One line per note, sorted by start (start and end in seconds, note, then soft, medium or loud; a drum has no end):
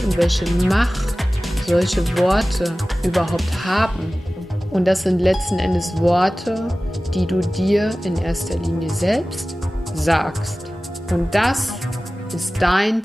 0.00 0.14 G#1 loud
0.00 3.59 G#3 medium
0.00 3.59 F#4 medium
0.00 3.59 B4 medium
0.11 0.17 B2 medium
0.11 closed hi-hat soft
0.11 shaker medium
0.22 0.29 F#2 medium
0.22 kick loud
0.22 clap loud
0.22 closed hi-hat medium
0.22 shaker medium
0.35 0.42 G#1 medium
0.35 0.41 G#2 medium
0.35 cross-stick medium
0.35 closed hi-hat medium
0.35 shaker soft
0.46 0.63 G#1 loud
0.46 0.54 G#3 medium
0.46 snare medium
0.46 open hi-hat loud
0.60 0.69 B2 loud
0.60 shaker medium
0.71 0.78 B2 medium
0.71 kick loud
0.71 cross-stick medium
0.71 closed hi-hat medium
0.71 shaker medium
0.84 closed hi-hat medium
0.84 shaker soft
0.95 1.11 F#1 medium
0.95 snare soft
0.95 open hi-hat loud
1.08 cross-stick medium
1.08 shaker medium
1.19 kick loud
1.19 clap loud
1.19 closed hi-hat medium
1.19 shaker medium
1.33 1.39 G#2 loud
1.33 closed hi-hat medium
1.33 shaker soft
1.44 1.60 G#1 loud
1.44 1.51 G#1 medium
1.44 cross-stick medium
1.44 snare medium
1.44 open hi-hat loud
1.57 1.63 B2 medium
1.57 snare medium
1.57 closed hi-hat soft
1.57 shaker medium
1.68 1.76 F#2 medium
1.68 closed hi-hat medium
1.68 shaker medium
1.82 1.88 G#2 medium
1.82 cross-stick medium
1.82 closed hi-hat medium
1.82 shaker soft
1.92 2.09 G#1 loud
1.92 2.00 G#3 medium
1.92 snare soft
1.92 open hi-hat loud
2.06 2.15 B2 loud
2.06 snare soft
2.06 closed hi-hat soft
2.06 shaker medium
2.17 2.24 B2 medium
2.17 cross-stick medium
2.17 clap loud
2.17 closed hi-hat medium
2.17 shaker medium
2.30 2.37 G#1 medium
2.30 closed hi-hat medium
2.30 shaker soft
2.41 2.58 G#1 loud
2.41 snare medium
2.41 open hi-hat loud
2.55 cross-stick medium
2.55 closed hi-hat soft
2.55 shaker medium
2.66 closed hi-hat medium
2.66 shaker medium
2.79 2.85 G#2 loud
2.79 closed hi-hat medium
2.79 shaker soft
2.90 3.06 F#1 loud
2.90 2.97 G#1 medium
2.90 cross-stick medium
2.90 clap medium
2.90 open hi-hat loud
3.04 3.10 B2 medium
3.04 closed hi-hat soft
3.04 shaker medium
3.14 3.22 F#2 medium
3.14 clap loud
3.14 closed hi-hat medium
3.14 shaker medium
3.28 3.34 G#2 medium
3.28 cross-stick medium
3.28 closed hi-hat medium
3.28 shaker soft
3.39 3.55 D#2 medium
3.39 3.46 G#3 medium
3.39 snare medium
3.39 open hi-hat loud
3.52 3.61 B2 loud
3.52 snare loud
3.52 shaker medium
3.63 11.40 F2 medium
3.63 11.40 D#3 medium
3.63 11.44 C4 medium
3.63 11.40 G#4 medium
3.63 crash medium
3.63 shaker medium
3.77 3.83 F2 loud
3.77 11.44 A#4 medium
3.77 shaker soft
3.88 3.95 F1 medium
3.88 11.44 F4 medium
3.88 7.82 D#5 medium
4.01 4.07 G#2 medium
4.01 shaker medium
4.12 4.19 D#2 medium
4.12 shaker medium
4.25 4.31 F2 medium
4.25 shaker soft
4.36 4.44 F3 medium
4.50 4.59 G#2 medium
4.50 shaker medium
4.61 4.68 G#2 medium
4.61 shaker soft
4.74 shaker soft
4.99 shaker medium
5.10 shaker medium
5.23 5.29 F2 loud
5.23 shaker soft
5.34 5.41 F1 medium
5.34 5.83 G#5 medium
5.47 5.53 G#2 medium
5.47 shaker medium
5.58 5.66 D#2 medium
5.58 shaker medium
5.72 5.78 F2 medium
5.72 shaker soft
5.83 5.90 F3 medium
5.96 6.05 G#2 loud
5.96 shaker medium
6.07 6.15 G#2 medium
6.07 shaker medium
6.21 shaker soft
6.45 shaker medium
6.56 shaker soft
6.69 6.75 F2 loud
6.69 shaker soft
6.80 6.88 F1 medium
6.94 7.00 G#2 medium
6.94 shaker medium
7.05 7.12 D#2 medium
7.05 shaker medium
7.18 7.24 F2 medium
7.18 shaker soft
7.29 7.36 F3 medium
7.42 7.51 G#2 loud
7.42 shaker medium
7.53 7.61 G#2 medium
7.53 shaker medium
7.67 12.66 F5 medium
7.67 shaker soft
7.91 shaker medium
8.02 shaker medium
8.16 8.22 F2 loud
8.16 shaker soft
8.27 8.34 F1 medium
8.40 8.46 G#2 medium
8.40 shaker medium
8.51 8.58 D#2 medium
8.51 shaker soft
8.64 8.70 F2 medium
8.64 shaker soft
8.75 8.83 F3 medium
8.89 8.98 G#2 loud
8.89 shaker medium
9.00 9.07 G#2 medium
9.00 shaker medium
9.13 shaker soft
9.38 shaker medium
9.49 shaker soft
9.62 9.68 F2 medium
9.62 shaker soft
9.73 9.80 F1 medium
9.86 9.92 G#2 medium
9.86 shaker medium
9.97 10.05 D#2 medium
9.97 shaker medium
10.11 10.17 F2 medium
10.11 shaker soft
10.22 10.29 F3 medium
10.35 10.44 G#2 loud
10.35 shaker medium
10.46 10.54 G#2 medium
10.46 shaker medium
10.60 shaker soft
10.84 shaker medium
10.95 shaker medium
11.08 11.14 F2 loud
11.08 shaker soft
11.19 11.27 F1 medium
11.33 11.39 G#2 medium
11.33 shaker medium
11.44 11.51 F#2 medium
11.44 12.71 G#2 medium
11.44 12.71 F#3 medium
11.44 12.71 G#3 medium
11.44 12.71 B4 medium
11.44 shaker medium
11.57 11.63 G#2 medium
11.57 shaker soft
11.66 11.76 G#3 medium
11.66 12.71 C#4 medium
11.73 12.71 F#4 medium
11.79 11.91 B2 loud
11.79 12.71 B4 medium
11.79 shaker medium
11.92 12.00 B2 medium
11.92 shaker medium
12.06 shaker soft
12.14 12.71 D#5 medium
12.30 shaker medium
12.41 shaker medium
12.55 12.61 G#2 loud
12.55 shaker soft
12.66 12.71 G#1 medium